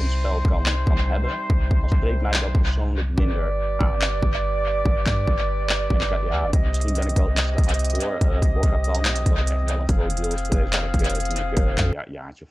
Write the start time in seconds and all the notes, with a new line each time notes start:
Already playing: C2 C3 G3 D#4 C5
0.45 C2, kick
0.66 clap
0.87 C2, kick
1.50 C2, kick
1.71 C2, kick
1.92 C2, kick
2.34 B1, clap
2.55 C2, kick
3.18 G1 G3 G4 B4 D5, kick
3.81 G1, kick
4.02 clap
4.23 G1, kick
4.85 G1, kick
5.06 G2, kick, clap
5.27 G1, kick
5.69 clap
5.90 G1, kick
6.01 clap
6.32 D2
6.43 G1
6.53 C2 C3 C4 G4 D#5, kick, closed hi-hat
6.74 closed hi-hat
6.81 closed hi-hat
6.88 closed hi-hat
6.95 closed hi-hat
7.02 closed hi-hat
7.09 closed hi-hat
7.16 C2, kick, closed hi-hat
7.37 clap, closed hi-hat
7.58 C2, kick, closed hi-hat
7.64 closed hi-hat
7.69 closed hi-hat
7.74 closed hi-hat
7.79 closed hi-hat
7.84 closed hi-hat
7.90 closed hi-hat
7.95 closed hi-hat
8.00 closed hi-hat
8.21 C2, kick, closed hi-hat
8.42 C2, kick, closed hi-hat
8.63 C2, kick, closed hi-hat
8.84 closed hi-hat
8.95 closed hi-hat
9.05 B1, clap, closed hi-hat
9.16 closed hi-hat
9.26 C2, kick, closed hi-hat
9.47 closed hi-hat
9.68 closed hi-hat
9.89 F1 F3 G#4 F5, kick, closed hi-hat
10.10 closed hi-hat
10.17 closed hi-hat
10.24 closed hi-hat
10.31 closed hi-hat
10.38 closed hi-hat
10.45 closed hi-hat
10.52 F1, kick, closed hi-hat
10.73 clap, closed hi-hat
10.94 F1, kick, closed hi-hat
10.99 closed hi-hat
11.04 closed hi-hat
11.10 closed hi-hat
11.15 closed hi-hat
11.20 closed hi-hat
11.25 closed hi-hat
11.31 closed hi-hat
11.36 closed hi-hat
11.57 F1, kick, closed hi-hat
11.78 F2, kick, clap, closed hi-hat